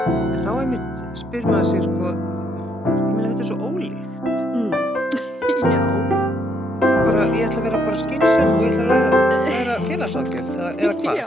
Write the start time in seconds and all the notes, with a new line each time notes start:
Already playing: A4 C5 F#5
0.06 D2 C3 F#3 E4
1.44 G2 D3 F3 A3
1.48 B3 E4
2.85 C3 G3 D4 E4
4.23 C4 E4 E5
4.72 D5
4.95 C5
5.42 B4
5.62 G2 D3 F3 G3 A#3 C4 A#4
6.11 G4
6.82 C4 E4 G4 C5
6.96 C2 C3
7.03 E3
7.07 A#3
7.74 D#4 D#5
8.21 E4 A4 C5 E5
8.38 F2 E3 G3
8.43 A3
8.85 B4
8.89 C4 G4 A4 C5
9.12 C4 G4 A4 C5
9.78 F3 A3
10.14 C4
10.49 D4
10.84 E4